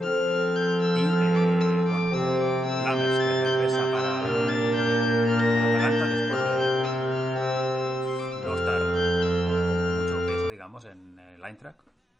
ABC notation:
X:1
M:4/4
L:1/16
Q:1/4=114
K:F
V:1 name="Violin"
f'4 g'2 e'2 f'2 d'2 e'2 d'2 | e'2 d'2 e'2 g'2 a'2 g'2 g'2 e'2 | f'2 a'2 g'4 f' b'3 a' g'3 | f'2 g'2 e'2 f'2 e'4 z c' d' e' |
f'4 g'2 e'2 f'6 d'2 |]
V:2 name="Recorder"
A8 A8 | G4 G8 G4 | B8 B8 | G6 z2 G6 z2 |
A8 A8 |]
V:3 name="Lute"
[CAc]16 | [CGc]16 | [DBf]16 | [CGc]8 [CGc]8 |
[A,Fc]8 [A,Fc]8 |]
V:4 name="Lute" clef=bass
F,16 | C,16 | B,,16 | C,12- C,2 z2 |
F,,16 |]
V:5 name="Viola"
C8 C8 | C4 C8 C4 | D8 D8 | C8 C6 z2 |
C8 C8 |]
V:6 name="Cello" clef=bass
F,16 | C,16 | B,,16 | C,12- C,2 z2 |
F,,16 |]